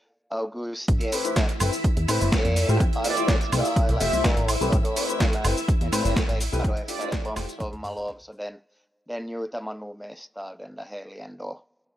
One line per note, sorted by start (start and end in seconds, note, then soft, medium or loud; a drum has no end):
0.88 0.99 A1 loud
0.88 8.57 E4 medium
0.88 8.57 E5 medium
0.88 kick loud
0.88 closed hi-hat medium
0.88 cabasa soft
1.01 closed hi-hat medium
1.12 1.22 A3 medium
1.12 1.22 C4 medium
1.12 1.22 E4 medium
1.12 1.22 G4 medium
1.12 1.22 B4 medium
1.12 open hi-hat loud
1.12 cabasa medium
1.24 1.36 A3 medium
1.24 1.36 C4 medium
1.24 1.36 E4 medium
1.24 1.36 G4 medium
1.24 1.36 B4 medium
1.24 closed hi-hat soft
1.24 cabasa soft
1.36 kick loud
1.36 snare loud
1.36 closed hi-hat medium
1.36 cabasa soft
1.49 closed hi-hat medium
1.60 1.71 G1 medium
1.60 1.68 A3 medium
1.60 1.68 C4 medium
1.60 1.68 E4 medium
1.60 1.68 G4 medium
1.60 1.68 B4 medium
1.60 open hi-hat medium
1.60 cabasa medium
1.60 high woodblock medium
1.73 cabasa soft
1.84 1.94 E2 soft
1.84 kick loud
1.84 closed hi-hat medium
1.84 cabasa soft
1.97 2.07 E2 loud
1.97 closed hi-hat medium
2.08 2.19 A2 loud
2.08 2.18 A3 loud
2.08 2.18 C4 medium
2.08 2.18 E4 medium
2.08 2.18 G4 medium
2.08 2.18 B4 loud
2.08 open hi-hat loud
2.08 cabasa medium
2.08 high woodblock medium
2.20 2.31 G1 medium
2.20 2.28 A3 medium
2.20 2.28 C4 medium
2.20 2.28 E4 medium
2.20 2.28 G4 medium
2.20 2.28 B4 medium
2.20 cabasa soft
2.32 kick loud
2.32 snare loud
2.32 closed hi-hat medium
2.32 cabasa soft
2.45 2.65 F2 loud
2.45 closed hi-hat medium
2.56 open hi-hat loud
2.56 cabasa medium
2.68 2.79 A2 loud
2.68 2.80 A3 loud
2.68 2.80 E4 medium
2.68 2.80 F4 medium
2.68 2.80 G4 medium
2.68 2.80 C5 loud
2.68 cabasa soft
2.80 2.91 F2 medium
2.80 kick loud
2.80 closed hi-hat medium
2.80 cabasa soft
2.93 closed hi-hat medium
3.04 3.14 A3 medium
3.04 3.14 E4 medium
3.04 3.14 F4 medium
3.04 3.14 G4 medium
3.04 3.14 C5 medium
3.04 3.52 D5 loud
3.04 open hi-hat loud
3.04 cabasa medium
3.16 3.28 A3 medium
3.16 3.28 E4 medium
3.16 3.28 F4 medium
3.16 3.28 G4 medium
3.16 3.28 C5 medium
3.16 closed hi-hat soft
3.16 cabasa soft
3.28 kick loud
3.28 snare loud
3.28 closed hi-hat medium
3.28 cabasa soft
3.41 closed hi-hat medium
3.52 3.63 C2 medium
3.52 3.60 A3 medium
3.52 3.60 E4 medium
3.52 3.60 F4 medium
3.52 3.60 G4 medium
3.52 3.60 C5 medium
3.52 open hi-hat medium
3.52 cabasa medium
3.52 high woodblock medium
3.65 cabasa soft
3.76 kick loud
3.76 closed hi-hat medium
3.76 cabasa soft
3.89 3.99 C2 loud
3.89 closed hi-hat medium
4.00 4.11 F1 loud
4.00 4.10 A3 loud
4.00 4.10 E4 medium
4.00 4.10 F4 medium
4.00 4.10 G4 medium
4.00 4.10 C5 loud
4.00 4.37 E5 loud
4.00 open hi-hat loud
4.00 cabasa medium
4.13 4.23 C2 medium
4.13 4.20 A3 medium
4.13 4.20 E4 medium
4.13 4.20 F4 medium
4.13 4.20 G4 medium
4.13 4.20 C5 medium
4.13 cabasa soft
4.24 kick loud
4.24 snare loud
4.24 closed hi-hat medium
4.24 cabasa soft
4.37 4.57 A1 loud
4.37 closed hi-hat medium
4.48 open hi-hat loud
4.48 cabasa medium
4.48 high woodblock medium
4.61 4.71 C2 loud
4.61 4.72 A3 loud
4.61 4.72 C4 medium
4.61 4.72 E4 medium
4.61 4.72 G4 medium
4.61 4.73 B4 loud
4.61 cabasa soft
4.72 4.83 A1 loud
4.72 kick loud
4.72 closed hi-hat medium
4.72 cabasa soft
4.85 closed hi-hat medium
4.96 5.06 A3 medium
4.96 5.06 C4 medium
4.96 5.06 E4 medium
4.96 5.06 G4 medium
4.96 5.06 B4 medium
4.96 open hi-hat loud
4.96 cabasa medium
5.08 5.20 A3 medium
5.08 5.20 C4 medium
5.08 5.20 E4 medium
5.08 5.20 G4 medium
5.08 5.20 B4 medium
5.08 closed hi-hat soft
5.08 cabasa soft
5.20 kick loud
5.20 snare loud
5.20 closed hi-hat medium
5.20 cabasa soft
5.33 closed hi-hat medium
5.44 5.55 G1 medium
5.44 5.52 A3 medium
5.44 5.52 C4 medium
5.44 5.52 E4 medium
5.44 5.52 G4 medium
5.44 5.52 B4 loud
5.44 open hi-hat loud
5.44 cabasa medium
5.44 high woodblock medium
5.57 cabasa soft
5.68 5.78 E2 soft
5.68 kick loud
5.68 closed hi-hat medium
5.68 cabasa soft
5.81 5.91 E2 loud
5.81 closed hi-hat medium
5.92 6.03 A2 loud
5.92 6.02 A3 loud
5.92 6.02 C4 medium
5.92 6.02 E4 medium
5.92 6.02 G4 medium
5.92 6.02 B4 loud
5.92 open hi-hat loud
5.92 cabasa medium
5.92 high woodblock medium
6.04 6.15 G1 medium
6.04 6.12 A3 medium
6.04 6.12 C4 medium
6.04 6.12 E4 medium
6.04 6.12 G4 medium
6.04 6.12 B4 medium
6.04 cabasa soft
6.16 kick loud
6.16 snare loud
6.16 closed hi-hat medium
6.16 cabasa soft
6.29 6.49 A1 loud
6.29 closed hi-hat medium
6.41 open hi-hat loud
6.41 cabasa medium
6.52 6.63 C2 loud
6.52 6.63 A3 loud
6.52 6.63 C4 medium
6.52 6.63 E4 medium
6.52 6.63 G4 medium
6.52 6.63 B4 loud
6.52 cabasa soft
6.64 kick loud
6.64 closed hi-hat medium
6.64 cabasa soft
6.77 closed hi-hat medium
6.88 6.98 A3 medium
6.88 6.98 D4 medium
6.88 6.98 F4 medium
6.88 6.98 G4 medium
6.88 6.98 C5 medium
6.88 7.36 D5 loud
6.88 open hi-hat loud
6.88 cabasa medium
7.00 7.12 A3 medium
7.00 7.12 D4 medium
7.00 7.12 F4 medium
7.00 7.12 G4 medium
7.00 7.12 C5 medium
7.00 closed hi-hat soft
7.00 cabasa soft
7.12 kick loud
7.12 snare loud
7.12 closed hi-hat medium
7.12 cabasa soft
7.25 closed hi-hat medium
7.36 7.47 F1 medium
7.36 7.44 A3 medium
7.36 7.44 D4 medium
7.36 7.44 F4 medium
7.36 7.44 G4 medium
7.36 7.44 C5 loud
7.36 snare medium
7.36 open hi-hat loud
7.36 cabasa medium
7.36 high woodblock medium
7.49 closed hi-hat soft
7.49 cabasa soft
7.60 kick loud
7.60 closed hi-hat medium
7.60 cabasa soft
7.73 7.83 D2 loud
7.73 closed hi-hat medium
7.84 7.95 G2 loud
7.84 7.94 A3 loud
7.84 7.94 D4 medium
7.84 7.94 F4 medium
7.84 7.94 G4 medium
7.84 7.94 C5 loud
7.84 open hi-hat loud
7.84 cabasa medium
7.97 8.07 F1 medium
7.97 8.04 A3 medium
7.97 8.04 D4 medium
7.97 8.04 F4 medium
7.97 8.04 G4 medium
7.97 8.04 C5 medium
7.97 8.56 G5 loud
7.97 cabasa soft
8.08 kick loud
8.08 snare loud
8.08 closed hi-hat medium
8.08 cabasa soft
8.21 8.31 D2 medium
8.21 closed hi-hat medium
8.32 8.43 G2 medium
8.32 open hi-hat loud
8.32 cabasa medium
8.32 high woodblock medium
8.44 8.55 G1 medium
8.44 8.55 A3 loud
8.44 8.55 D4 medium
8.44 8.55 F4 medium
8.44 8.55 G4 loud
8.44 8.55 C5 loud
8.44 cabasa soft